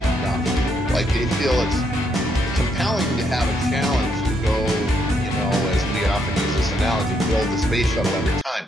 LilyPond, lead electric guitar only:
\new Staff \with { instrumentName = "Lead electric guitar" } { \time 4/4 \key e \minor \tempo 4 = 142 b8 b4 d'8 e'4. d'8 | b8 b8 g2~ g8 r8 | b8 b4 d'8 e'4. d'8 | b8 b8 g2~ g8 r8 |
b8 b4 d'8 e'4. d'8 | }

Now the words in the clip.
enough. Like they feel it's compelling to have a challenge to go, you know, as we often use this analogy, build the space shuttle every time